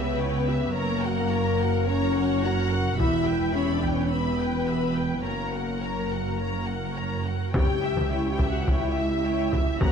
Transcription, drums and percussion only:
0, 0, Header, 1, 2, 480
1, 0, Start_track
1, 0, Tempo, 561798
1, 645, Time_signature, 4, 2, 24, 8
1, 4003, Tempo, 569801
1, 8408, End_track
2, 0, Start_track
2, 0, Title_t, "Taiko and cinematic ensemble drums"
2, 2560, Note_on_c, 9, 41, 61
2, 2646, Note_off_c, 9, 41, 0
2, 3278, Note_on_c, 9, 41, 32
2, 3363, Note_off_c, 9, 41, 0
2, 6409, Note_on_c, 9, 41, 87
2, 6493, Note_off_c, 9, 41, 0
2, 6771, Note_on_c, 9, 41, 62
2, 6855, Note_off_c, 9, 41, 0
2, 7126, Note_on_c, 9, 41, 72
2, 7210, Note_off_c, 9, 41, 0
2, 7366, Note_on_c, 9, 41, 65
2, 7450, Note_off_c, 9, 41, 0
2, 8082, Note_on_c, 9, 41, 69
2, 8166, Note_off_c, 9, 41, 0
2, 8319, Note_on_c, 9, 41, 87
2, 8403, Note_off_c, 9, 41, 0
2, 8408, End_track
0, 0, End_of_file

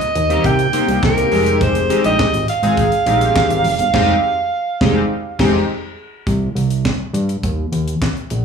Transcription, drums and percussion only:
0, 0, Header, 1, 2, 480
1, 0, Start_track
1, 0, Key_signature, -4, "minor"
1, 0, Tempo, 582524
1, 1327, Time_signature, 4, 2, 24, 8
1, 6957, End_track
2, 0, Start_track
2, 0, Title_t, "Drums"
2, 10, Note_on_c, 9, 42, 54
2, 93, Note_off_c, 9, 42, 0
2, 128, Note_on_c, 9, 42, 85
2, 210, Note_off_c, 9, 42, 0
2, 249, Note_on_c, 9, 42, 56
2, 331, Note_off_c, 9, 42, 0
2, 365, Note_on_c, 9, 42, 89
2, 366, Note_on_c, 9, 36, 104
2, 447, Note_off_c, 9, 42, 0
2, 448, Note_off_c, 9, 36, 0
2, 485, Note_on_c, 9, 42, 53
2, 568, Note_off_c, 9, 42, 0
2, 603, Note_on_c, 9, 42, 81
2, 686, Note_off_c, 9, 42, 0
2, 729, Note_on_c, 9, 42, 54
2, 811, Note_off_c, 9, 42, 0
2, 848, Note_on_c, 9, 36, 127
2, 852, Note_on_c, 9, 38, 113
2, 855, Note_on_c, 9, 39, 95
2, 930, Note_off_c, 9, 36, 0
2, 935, Note_off_c, 9, 38, 0
2, 937, Note_off_c, 9, 39, 0
2, 970, Note_on_c, 9, 42, 58
2, 1052, Note_off_c, 9, 42, 0
2, 1085, Note_on_c, 9, 46, 74
2, 1167, Note_off_c, 9, 46, 0
2, 1206, Note_on_c, 9, 42, 50
2, 1288, Note_off_c, 9, 42, 0
2, 1327, Note_on_c, 9, 36, 127
2, 1327, Note_on_c, 9, 42, 79
2, 1409, Note_off_c, 9, 36, 0
2, 1409, Note_off_c, 9, 42, 0
2, 1443, Note_on_c, 9, 42, 58
2, 1525, Note_off_c, 9, 42, 0
2, 1567, Note_on_c, 9, 42, 81
2, 1650, Note_off_c, 9, 42, 0
2, 1684, Note_on_c, 9, 42, 58
2, 1766, Note_off_c, 9, 42, 0
2, 1808, Note_on_c, 9, 36, 122
2, 1810, Note_on_c, 9, 38, 122
2, 1812, Note_on_c, 9, 39, 95
2, 1891, Note_off_c, 9, 36, 0
2, 1892, Note_off_c, 9, 38, 0
2, 1894, Note_off_c, 9, 39, 0
2, 1928, Note_on_c, 9, 42, 57
2, 2010, Note_off_c, 9, 42, 0
2, 2046, Note_on_c, 9, 42, 77
2, 2128, Note_off_c, 9, 42, 0
2, 2167, Note_on_c, 9, 42, 55
2, 2250, Note_off_c, 9, 42, 0
2, 2286, Note_on_c, 9, 36, 113
2, 2286, Note_on_c, 9, 42, 91
2, 2368, Note_off_c, 9, 42, 0
2, 2369, Note_off_c, 9, 36, 0
2, 2405, Note_on_c, 9, 42, 54
2, 2488, Note_off_c, 9, 42, 0
2, 2525, Note_on_c, 9, 42, 83
2, 2608, Note_off_c, 9, 42, 0
2, 2647, Note_on_c, 9, 42, 57
2, 2729, Note_off_c, 9, 42, 0
2, 2766, Note_on_c, 9, 36, 118
2, 2771, Note_on_c, 9, 38, 126
2, 2773, Note_on_c, 9, 39, 99
2, 2849, Note_off_c, 9, 36, 0
2, 2853, Note_off_c, 9, 38, 0
2, 2855, Note_off_c, 9, 39, 0
2, 2887, Note_on_c, 9, 42, 59
2, 2969, Note_off_c, 9, 42, 0
2, 3003, Note_on_c, 9, 46, 81
2, 3085, Note_off_c, 9, 46, 0
2, 3123, Note_on_c, 9, 42, 52
2, 3206, Note_off_c, 9, 42, 0
2, 3243, Note_on_c, 9, 49, 86
2, 3245, Note_on_c, 9, 36, 118
2, 3247, Note_on_c, 9, 38, 109
2, 3325, Note_off_c, 9, 49, 0
2, 3327, Note_off_c, 9, 36, 0
2, 3330, Note_off_c, 9, 38, 0
2, 3964, Note_on_c, 9, 36, 118
2, 3966, Note_on_c, 9, 38, 109
2, 4046, Note_off_c, 9, 36, 0
2, 4048, Note_off_c, 9, 38, 0
2, 4442, Note_on_c, 9, 49, 81
2, 4444, Note_on_c, 9, 36, 108
2, 4447, Note_on_c, 9, 38, 106
2, 4525, Note_off_c, 9, 49, 0
2, 4526, Note_off_c, 9, 36, 0
2, 4530, Note_off_c, 9, 38, 0
2, 5165, Note_on_c, 9, 36, 112
2, 5165, Note_on_c, 9, 42, 74
2, 5247, Note_off_c, 9, 36, 0
2, 5248, Note_off_c, 9, 42, 0
2, 5410, Note_on_c, 9, 42, 72
2, 5492, Note_off_c, 9, 42, 0
2, 5525, Note_on_c, 9, 42, 51
2, 5607, Note_off_c, 9, 42, 0
2, 5647, Note_on_c, 9, 36, 100
2, 5648, Note_on_c, 9, 38, 103
2, 5651, Note_on_c, 9, 39, 87
2, 5729, Note_off_c, 9, 36, 0
2, 5731, Note_off_c, 9, 38, 0
2, 5733, Note_off_c, 9, 39, 0
2, 5887, Note_on_c, 9, 42, 72
2, 5969, Note_off_c, 9, 42, 0
2, 6008, Note_on_c, 9, 42, 53
2, 6090, Note_off_c, 9, 42, 0
2, 6126, Note_on_c, 9, 36, 95
2, 6126, Note_on_c, 9, 42, 81
2, 6208, Note_off_c, 9, 36, 0
2, 6209, Note_off_c, 9, 42, 0
2, 6366, Note_on_c, 9, 42, 74
2, 6449, Note_off_c, 9, 42, 0
2, 6490, Note_on_c, 9, 42, 53
2, 6572, Note_off_c, 9, 42, 0
2, 6606, Note_on_c, 9, 36, 103
2, 6611, Note_on_c, 9, 38, 107
2, 6614, Note_on_c, 9, 39, 87
2, 6689, Note_off_c, 9, 36, 0
2, 6693, Note_off_c, 9, 38, 0
2, 6696, Note_off_c, 9, 39, 0
2, 6730, Note_on_c, 9, 42, 33
2, 6813, Note_off_c, 9, 42, 0
2, 6842, Note_on_c, 9, 42, 70
2, 6925, Note_off_c, 9, 42, 0
2, 6957, End_track
0, 0, End_of_file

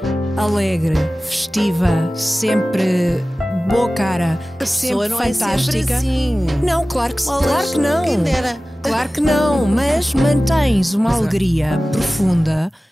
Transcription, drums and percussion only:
0, 0, Header, 1, 2, 480
1, 0, Start_track
1, 0, Key_signature, -1, "major"
1, 0, Tempo, 923077
1, 12, Time_signature, 4, 2, 24, 8
1, 4812, Tempo, 911854
1, 6560, End_track
2, 0, Start_track
2, 0, Title_t, "Drums"
2, 18, Note_on_c, 9, 25, 33
2, 18, Note_on_c, 9, 38, 21
2, 70, Note_off_c, 9, 38, 0
2, 493, Note_off_c, 9, 25, 0
2, 493, Note_on_c, 9, 25, 28
2, 493, Note_on_c, 9, 38, 37
2, 493, Note_on_c, 9, 44, 36
2, 545, Note_off_c, 9, 38, 0
2, 545, Note_off_c, 9, 44, 0
2, 811, Note_on_c, 9, 38, 25
2, 863, Note_off_c, 9, 38, 0
2, 970, Note_off_c, 9, 25, 0
2, 970, Note_on_c, 9, 25, 33
2, 970, Note_on_c, 9, 38, 20
2, 1022, Note_off_c, 9, 38, 0
2, 1447, Note_off_c, 9, 25, 0
2, 1447, Note_on_c, 9, 25, 25
2, 1447, Note_on_c, 9, 38, 32
2, 1447, Note_on_c, 9, 44, 38
2, 1499, Note_off_c, 9, 38, 0
2, 1499, Note_off_c, 9, 44, 0
2, 1920, Note_off_c, 9, 25, 0
2, 1920, Note_on_c, 9, 25, 30
2, 2401, Note_off_c, 9, 25, 0
2, 2401, Note_on_c, 9, 25, 31
2, 2401, Note_on_c, 9, 38, 31
2, 2401, Note_on_c, 9, 44, 36
2, 2453, Note_off_c, 9, 38, 0
2, 2453, Note_off_c, 9, 44, 0
2, 2879, Note_off_c, 9, 25, 0
2, 2879, Note_on_c, 9, 25, 29
2, 2879, Note_on_c, 9, 38, 22
2, 2931, Note_off_c, 9, 38, 0
2, 3367, Note_off_c, 9, 25, 0
2, 3367, Note_on_c, 9, 25, 28
2, 3367, Note_on_c, 9, 38, 32
2, 3367, Note_on_c, 9, 44, 44
2, 3419, Note_off_c, 9, 38, 0
2, 3419, Note_off_c, 9, 44, 0
2, 3851, Note_off_c, 9, 25, 0
2, 3851, Note_on_c, 9, 25, 39
2, 3851, Note_on_c, 9, 38, 37
2, 3903, Note_off_c, 9, 38, 0
2, 4331, Note_on_c, 9, 38, 53
2, 4331, Note_on_c, 9, 44, 44
2, 4383, Note_off_c, 9, 38, 0
2, 4383, Note_off_c, 9, 44, 0
2, 4662, Note_on_c, 9, 38, 36
2, 4714, Note_off_c, 9, 38, 0
2, 4816, Note_off_c, 9, 25, 0
2, 4816, Note_on_c, 9, 25, 38
2, 4816, Note_on_c, 9, 38, 34
2, 4868, Note_off_c, 9, 38, 0
2, 5141, Note_on_c, 9, 38, 43
2, 5194, Note_off_c, 9, 38, 0
2, 5295, Note_on_c, 9, 38, 53
2, 5295, Note_on_c, 9, 44, 49
2, 5347, Note_off_c, 9, 38, 0
2, 5347, Note_off_c, 9, 44, 0
2, 5776, Note_off_c, 9, 25, 0
2, 5776, Note_on_c, 9, 25, 39
2, 5776, Note_on_c, 9, 38, 34
2, 5829, Note_off_c, 9, 38, 0
2, 6259, Note_on_c, 9, 38, 48
2, 6259, Note_on_c, 9, 44, 53
2, 6312, Note_off_c, 9, 38, 0
2, 6312, Note_off_c, 9, 44, 0
2, 6560, Note_off_c, 9, 25, 0
2, 6560, End_track
0, 0, End_of_file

